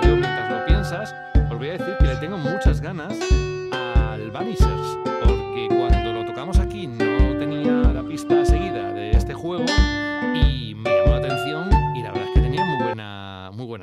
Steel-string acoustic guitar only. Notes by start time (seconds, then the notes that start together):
Already playing: F#4
0.05 D3
0.50 C4
0.70 D3
1.35 D3
1.79 C4
2.00 D3
2.45 C4
2.66 D3
3.10 E4
3.21 F#4
3.32 D3
3.96 D3
4.40 F#4
4.61 D3
5.05 C4
5.25 G2
5.70 F4
5.91 G2
6.56 G2
7.00 D4
7.20 G2
7.64 B3
7.85 G2
8.30 F4
8.49 G2
9.14 G2
9.58 B3
9.67 D4
9.78 G2
10.22 B3
10.42 D3
10.85 F#4
11.05 D3
11.71 D3
12.15 F#4
12.36 D3
12.79 C4